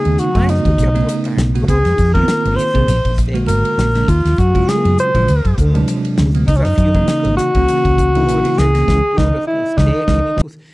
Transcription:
Already playing: tine electric piano C#3 A3 B3 D#4, alto saxophone G#4
0.05 fretless electric bass D#2, ride
0.18 alto saxophone F#4, hi-hat pedal
0.34 fretless electric bass F#2, tine electric piano C#3 A3 B3 F#4, kick, ride
0.49 alto saxophone D#4, hi-hat pedal, ride
0.65 fretless electric bass D#2, kick, ride
0.78 fretless electric bass B1, kick, hi-hat pedal
0.95 tine electric piano C#3 A3 B3 D#4, ride
1.09 hi-hat pedal, ride
1.25 ride
1.37 fretless electric bass B1, snare, hi-hat pedal
1.54 tine electric piano C#3 A3 B3 F#4, ride
1.68 fretless electric bass C#2, alto saxophone G#4, kick, hi-hat pedal, ride
1.85 fretless electric bass F2, snare, ride
1.98 fretless electric bass F2, kick, hi-hat pedal
2.14 tine electric piano D#3 A#3 C4 F4, alto saxophone A#4, kick, ride
2.28 snare, hi-hat pedal, ride
2.45 fretless electric bass G#1, ride
2.56 alto saxophone C5, hi-hat pedal
2.74 fretless electric bass C2, tine electric piano D#3 A#3 C4 G#4, kick, ride
2.88 fretless electric bass A#1, hi-hat pedal, ride
3.05 fretless electric bass A#1, kick, ride
3.18 kick, hi-hat pedal
3.33 tine electric piano D3 G#3 A#3 F#4, ride
3.47 fretless electric bass G#1, alto saxophone A#4, hi-hat pedal, ride
3.65 ride
3.78 fretless electric bass A#1, snare, hi-hat pedal
3.94 tine electric piano D3 G#3 A#3 D4, snare, ride
4.08 fretless electric bass D#2, alto saxophone F4, kick, hi-hat pedal, ride
4.25 fretless electric bass D#2, snare, ride
4.38 fretless electric bass F#2, alto saxophone F#4, kick, hi-hat pedal
4.54 tine electric piano C#3 F#3 G#3 F4, kick, ride
4.69 alto saxophone G#4, snare, hi-hat pedal, ride
4.85 fretless electric bass F#2, ride
4.98 alto saxophone C5, hi-hat pedal
5.14 fretless electric bass A#1, tine electric piano C#3 F#3 G#3 F4, kick, ride
5.28 fretless electric bass D2, hi-hat pedal, ride
5.45 fretless electric bass F#2, kick, ride
5.58 fretless electric bass D2, kick, hi-hat pedal
5.74 tine electric piano C3 F#3 G#3 D4, ride
5.88 hi-hat pedal, ride
6.05 ride
6.17 fretless electric bass D2, snare, hi-hat pedal
6.35 tine electric piano C3 F#3 G#3 B3, ride
6.48 fretless electric bass C#2, alto saxophone D#4, kick, hi-hat pedal, ride
6.56 alto saxophone C#4
6.63 fretless electric bass F#2, alto saxophone D#4, snare, ride
6.77 fretless electric bass F#2, kick, hi-hat pedal
6.94 tine electric piano C#3 E3 A#3 D#4, kick, ride
7.08 snare, hi-hat pedal, ride
7.25 fretless electric bass G#1, ride
7.37 alto saxophone F#4, muted fretless electric bass stroke, snare, hi-hat pedal
7.55 fretless electric bass C#2, tine electric piano C#3 E3 A#3 C#4, kick, ride
7.68 hi-hat pedal, ride
7.85 fretless electric bass C#2, kick, ride
7.98 kick, hi-hat pedal
8.15 tine electric piano C#3 E3 A#3 E4, ride
8.28 fretless electric bass A#1, hi-hat pedal, ride
8.45 ride
8.58 fretless electric bass C#2, alto saxophone G#4, snare, hi-hat pedal
8.74 tine electric piano C#3 E3 A#3 C#4, snare, ride
8.88 fretless electric bass C#2, tine electric piano C#3 E3 G#3, kick, snare
9.18 fretless electric bass C#2, tine electric piano C#3 E3 G#3, alto saxophone D#4, kick, snare
9.47 alto saxophone E4
9.77 fretless electric bass C#2, tine electric piano C#3 E3 G#3, alto saxophone D#4, kick, snare
10.07 fretless electric bass C#2, tine electric piano C#3 E3 G#3, kick, snare
10.37 fretless electric bass C#2, tine electric piano C#3 E3 G#3, kick, snare

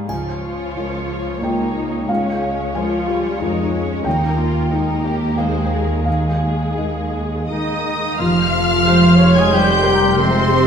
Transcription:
Already playing: felt piano G#2 G#3 D#4 A#4 D#5 F5 A#5 C6
0.08 double bass section C#2, cello section C#2, felt piano C#2 G#5, viola section F3, violin section F4 C#5, triangle
0.43 viola section F3
0.76 felt piano G#3 F4 A#4
1.42 felt piano G#3 F4 A#4 G5, viola section A#3, violin section D#4
1.75 viola section A#3
2.08 felt piano C#2 F5, viola section G#3, violin section C#4 C#5
2.75 viola section F3, felt piano G#3 F4 A#4 G#5, violin section F4
3.08 viola section G3
3.39 cello section F2, viola section G#3, felt piano G#3 F4 A#4, violin section D#4
3.74 violin section C#4
4.04 cello section D#2, double bass section D#2, felt piano D#2 G5, viola section A#3, violin section D#4 A#4
4.39 violin section F4
4.69 felt piano G#3 D#4 A#4, viola section A#3, violin section D#4 A#4
5.04 violin section G4
5.37 viola section G#3, felt piano G#3 D#4 A#4 F5, violin section G#4 C5
5.71 violin section A#4
6.05 felt piano D#2 F5, viola section G#3, violin section G#4
6.77 felt piano G#3 D#4 A#4 D#5
7.48 cello section D#3, french horn section D#3, felt piano G#3 D#4 A#4, oboe D#4, violin section D#5 D#6
8.19 double bass section F1, felt piano F2, french horn section F3, cello section F3, oboe F4, clarinet G4, violin section F5 F6, flute C6
8.86 felt piano G#3 G4, viola section C5
9.19 viola section C#5
9.34 cello section G#3, french horn section G#3, oboe G#4, violin section G#5 G#6
9.51 cello section G3, felt piano G3 G4, french horn section G3, oboe G4, viola section C5, violin section G5 G6
9.83 viola section A#4
10.18 felt piano F2, cello section C3, french horn section C3, viola section G#3, oboe C4, violin section C5 C6
10.49 viola section G4

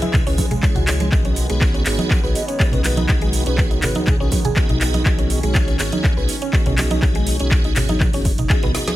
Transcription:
Already playing: analog synth pad C#3 G#3 D#5, tonewheel organ E4 G#4 B4
0.02 synth arpeggio sound E4, closed hi-hat, high conga, shaker
0.13 kick, clap, high conga, low conga, shaker
0.26 analog synth bass C#2, synth arpeggio sound C#4, tonewheel organ E4 G#4 B4, open hi-hat, shaker
0.38 kick, open hi-hat, high conga, shaker
0.51 synth arpeggio sound G#3, closed hi-hat, low conga, shaker
0.63 synth arpeggio sound G#3, tonewheel organ E4 G#4 C#5, kick, clap, shaker
0.75 analog synth bass C#2, synth arpeggio sound F#4, closed hi-hat, high conga, low conga, shaker
0.87 tonewheel organ E4 G#4 C#5, clap, open hi-hat, shaker
1.00 synth arpeggio sound G#3, closed hi-hat, high conga, shaker
1.12 analog synth bass B1, analog synth pad D#3 B3, tonewheel organ B3 D#4 F#4 G#4 D#5, kick, clap, shaker
1.25 synth arpeggio sound C#4, closed hi-hat, high conga, shaker
1.36 open hi-hat, shaker
1.50 analog synth bass B1, synth arpeggio sound G#3, tonewheel organ B3 D#4 F#4 G#4 C#5, closed hi-hat, shaker
1.61 kick, clap, shaker
1.74 synth arpeggio sound C#4, closed hi-hat, shaker
1.86 analog synth bass G#1, tonewheel organ B3 D#4 F#4 G#4 C#5, clap, open hi-hat, shaker
1.98 synth arpeggio sound D#4, closed hi-hat, high conga, shaker
2.11 kick, clap, shaker
2.24 analog synth bass B1, tonewheel organ B3 D#4 F#4 G#4 C#5, synth arpeggio sound B4, shaker
2.35 bansuri D#5, open hi-hat, shaker
2.48 synth arpeggio sound C#4, bansuri C#5, closed hi-hat, shaker
2.60 tonewheel organ B3 D#4 F#4 G#4 D#5, kick, clap, shaker
2.72 analog synth bass B1, synth arpeggio sound C#4, bansuri B4, closed hi-hat, low conga, shaker
2.84 tonewheel organ B3 D#4 F#4 G#4 D#5, bansuri B4, clap, open hi-hat, high conga, shaker
2.97 synth arpeggio sound D#4, closed hi-hat, high conga, shaker
3.09 analog synth bass B1, tonewheel organ B3 D#4 F#4 G#4 D#5, kick, clap, shaker
3.22 synth arpeggio sound G#3, closed hi-hat, high conga, shaker
3.33 open hi-hat, shaker
3.46 analog synth bass B1, tonewheel organ B3 D#4 F#4 G#4 C#5, synth arpeggio sound C#4, bansuri B4, closed hi-hat, shaker
3.58 kick, clap, shaker
3.71 synth arpeggio sound D#4, closed hi-hat, shaker
3.82 analog synth bass G#1, tonewheel organ B3 D#4 F#4 G#4 C#5, bansuri B4, clap, open hi-hat, low conga, shaker
3.95 synth arpeggio sound D#4, closed hi-hat, high conga, shaker
4.07 bansuri G#4, kick, clap, high conga, low conga, shaker
4.20 analog synth bass B1, tonewheel organ B3 D#4 F#4 G#4 C#5, synth arpeggio sound C#4, bansuri G#4, shaker
4.32 kick, open hi-hat, high conga, shaker
4.45 synth arpeggio sound G#4, closed hi-hat, low conga, shaker
4.56 tonewheel organ B3 D#4 F#4 G#4 D#5, kick, clap, shaker
4.69 analog synth bass B1, synth arpeggio sound D#4, closed hi-hat, high conga, low conga, shaker
4.81 tonewheel organ B3 D#4 F#4 G#4 D#5, clap, open hi-hat, shaker
4.94 synth arpeggio sound D#4, closed hi-hat, high conga, shaker
5.06 analog synth bass B1, tonewheel organ B3 D#4 F#4 G#4 D#5, analog synth pad C#4, kick, clap, shaker
5.18 synth arpeggio sound C#4, closed hi-hat, high conga, shaker
5.30 open hi-hat, shaker
5.43 analog synth bass B1, synth arpeggio sound G#3, tonewheel organ B3 D#4 F#4 G#4 C#5, closed hi-hat, shaker
5.55 kick, clap, shaker
5.68 synth arpeggio sound C#4, closed hi-hat, shaker
5.79 analog synth bass G#1, tonewheel organ B3 D#4 F#4 G#4 C#5, clap, open hi-hat, shaker
5.92 synth arpeggio sound D#4, closed hi-hat, high conga, shaker
6.04 kick, clap, shaker
6.17 analog synth bass B1, tonewheel organ B3 D#4 F#4 G#4 C#5, synth arpeggio sound B4, shaker
6.29 open hi-hat, shaker
6.42 synth arpeggio sound C#4, closed hi-hat, shaker
6.53 tonewheel organ B3 D#4 F#4 G#4 D#5, kick, clap, shaker
6.66 analog synth bass B1, synth arpeggio sound C#4, closed hi-hat, low conga, shaker
6.78 tonewheel organ B3 D#4 F#4 G#4 D#5, clap, open hi-hat, high conga, shaker
6.90 synth arpeggio sound D#4, closed hi-hat, high conga, shaker
7.02 analog synth bass B1, tonewheel organ B3 D#4 F#4 G#4 D#5, kick, clap, shaker
7.15 synth arpeggio sound G#3, closed hi-hat, high conga, shaker
7.27 open hi-hat, shaker
7.39 analog synth bass B1, tonewheel organ B3 D#4 F#4 G#4 C#5, synth arpeggio sound C#4, closed hi-hat, shaker
7.51 kick, clap, shaker
7.64 synth arpeggio sound D#4, closed hi-hat, shaker
7.76 analog synth bass G#1, tonewheel organ B3 D#4 F#4 G#4 C#5, clap, open hi-hat, low conga, shaker
7.89 synth arpeggio sound D#4, closed hi-hat, high conga, shaker
8.00 kick, clap, high conga, low conga, shaker
8.13 analog synth bass F#1, tonewheel organ B3 D#4 F#4 G#4 C#5, synth arpeggio sound C#4, open hi-hat, shaker
8.25 kick, open hi-hat, high conga, shaker
8.38 synth arpeggio sound D#4, closed hi-hat, low conga, shaker
8.50 tonewheel organ B3 D#4 F#4 G#4 D#5, synth arpeggio sound G#4, kick, clap, shaker
8.63 analog synth bass B1, synth arpeggio sound B3, closed hi-hat, high conga, low conga, shaker
8.74 tonewheel organ B3 D#4 F#4 G#4 D#5, snare, open hi-hat, shaker
8.87 synth arpeggio sound G#4, snare, closed hi-hat, high conga, shaker

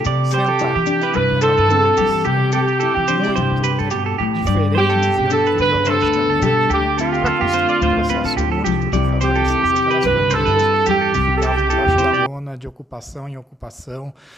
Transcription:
0.05 nylon-string guitar C3, upright bass C3, clean electric guitar D5, maracas
0.31 nylon-string guitar C4, horn section G4, clean electric guitar C5, maracas
0.46 clean electric guitar A4, maracas
0.59 nylon-string guitar E4, maracas
0.76 upright bass E3, clean electric guitar G4
0.86 nylon-string guitar D4, maracas
1.01 nylon-string guitar E4, clean electric guitar B4, maracas
1.14 nylon-string guitar G2, upright bass C3, horn section B4, maracas
1.31 upright bass C3
1.41 nylon-string guitar E4, horn section A4, clean electric guitar C5, maracas
1.57 upright bass G2, clean electric guitar B4, maracas
1.70 nylon-string guitar C4, maracas
1.85 clean electric guitar A4
1.97 upright bass E3, nylon-string guitar G3, clean electric guitar G4, maracas
2.12 clean electric guitar A4
2.25 nylon-string guitar C3, upright bass C3, clean electric guitar G4, horn section G4, maracas
2.52 nylon-string guitar C4, horn section G4, clean electric guitar A4, maracas
2.67 clean electric guitar G4, maracas
2.80 nylon-string guitar E4, clean electric guitar A4, maracas
2.95 upright bass E3, clean electric guitar G4
3.08 nylon-string guitar D4, clean electric guitar C5, maracas
3.23 nylon-string guitar E4, clean electric guitar D5, maracas
3.36 nylon-string guitar G2, upright bass C3, clean electric guitar C5, maracas
3.52 upright bass C3
3.64 clean electric guitar B4, maracas
3.79 upright bass G2, clean electric guitar A4, maracas
3.90 nylon-string guitar B2, clean electric guitar G4, maracas
4.06 clean electric guitar A4
4.18 nylon-string guitar A2, upright bass E3, clean electric guitar G4
4.46 upright bass G2, nylon-string guitar G2, clean electric guitar D5, maracas
4.75 nylon-string guitar B3, horn section G4, clean electric guitar C5
4.90 clean electric guitar A4, maracas
5.03 nylon-string guitar D4, maracas
5.18 upright bass B2, clean electric guitar G4
5.30 nylon-string guitar D4, horn section A4, maracas
5.46 clean electric guitar B4, maracas
5.58 upright bass G2, nylon-string guitar D3, horn section B4, maracas
5.74 upright bass G2
5.85 nylon-string guitar D4, horn section A4, clean electric guitar C5, maracas
6.01 upright bass D2, clean electric guitar B4, maracas
6.13 nylon-string guitar B3, maracas
6.30 clean electric guitar A4
6.42 upright bass B2, nylon-string guitar G3, clean electric guitar G4, horn section A4, maracas
6.57 clean electric guitar A4
6.70 upright bass D2, nylon-string guitar D3, clean electric guitar G4, horn section G4, maracas
6.98 nylon-string guitar C4, horn section F4, clean electric guitar A4, maracas
7.13 clean electric guitar G4, maracas
7.25 nylon-string guitar C4, clean electric guitar A4, maracas
7.41 upright bass F2, clean electric guitar G4
7.53 nylon-string guitar C4, clean electric guitar C5, maracas
7.69 clean electric guitar D5, maracas
7.81 upright bass D2, nylon-string guitar A2, clean electric guitar C5, maracas
7.96 upright bass D2
8.09 nylon-string guitar C4, clean electric guitar B4, maracas
8.24 upright bass A1, clean electric guitar A4, maracas
8.37 upright bass D2, nylon-string guitar C4, clean electric guitar G4, maracas
8.52 clean electric guitar A4
8.64 upright bass C2, nylon-string guitar F3, clean electric guitar G4, maracas
8.81 maracas
8.92 upright bass C2, nylon-string guitar C3 G3 C4 E4 G4, clean electric guitar D5, maracas
9.21 nylon-string guitar C4, horn section G4, clean electric guitar C5, maracas
9.35 clean electric guitar A4, maracas
9.48 nylon-string guitar E4, maracas
9.63 upright bass E2, clean electric guitar G4
9.76 nylon-string guitar E4, maracas
9.91 clean electric guitar B4, maracas
10.03 upright bass C2, nylon-string guitar G2, horn section B4, maracas
10.19 upright bass C2
10.30 nylon-string guitar D4, horn section A4, clean electric guitar C5, maracas
10.45 upright bass G2, nylon-string guitar E4, clean electric guitar B4, maracas
10.59 nylon-string guitar C4, maracas
10.74 clean electric guitar A4
10.86 upright bass E2, nylon-string guitar G3, clean electric guitar G4, horn section G4, maracas
11.01 clean electric guitar A4
11.14 upright bass C2, nylon-string guitar C3, clean electric guitar G4, maracas
11.36 horn section A4
11.42 nylon-string guitar C4, horn section G4, clean electric guitar A4, maracas
11.57 clean electric guitar G4, maracas
11.70 nylon-string guitar E4, clean electric guitar A4, maracas
11.85 upright bass E2, clean electric guitar G4
11.98 nylon-string guitar E4, clean electric guitar C5, maracas
12.14 clean electric guitar D5, maracas

